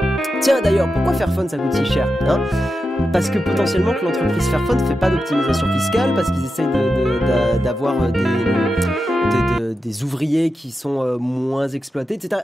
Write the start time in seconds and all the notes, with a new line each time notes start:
0.02 C2 G4
0.18 D#4
0.33 C4 E4 A#4
0.65 E2 E4
0.95 C2 C4 E4 G4
1.27 F2
1.58 C4 F4 G#4
1.73 G#2 A#4
1.89 C2 C5
2.20 C2 C4 F4 G#4
2.37 G#4
2.52 C2 E4
2.83 C4 E4 G4
2.99 E2
3.14 G2 A#4
3.25 C4
3.35 A#4
3.46 G2 C4 E4 G4 A#4
3.56 C4
3.67 A#4
3.77 F2 A#4
3.88 C4
3.98 A#4
4.08 C4 F4 G#4 A#4
4.18 C4
4.25 G#2
4.29 A#4
4.40 C2 F4
4.71 C2 C4 F4 G#4
5.02 C2 E4
5.18 A#4
5.33 C4 E4 G4 E5
5.48 E2 E5
5.65 G2
5.96 G2 C4 E4 A#4
6.28 F2
6.58 C4 F4 G#4
6.74 G#2 C5
6.90 C2
7.05 A#4
7.21 C2 C4 F4 G#4 C5
7.36 C5
7.52 C2
7.84 C4 E4 G4
7.99 E2
8.14 G2 A#4
8.25 E4
8.35 A#4
8.46 G2 C4 E4 G4 A#4
8.56 E4
8.67 A#4
8.77 F2 A#4
8.87 D#4
8.98 A#4
9.08 C4 F4 G#4
9.25 G#2
9.39 C2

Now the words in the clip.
Tiens d'ailleurs, pourquoi Fairphone ça coûte si cher hein? Parce que potentiellement que l'entreprise Fairphone fait pas d'optimisation fiscale, parce qu'ils essayent d'avoir euh, des, des ouvriers qui sont euh, moins exploités, etc.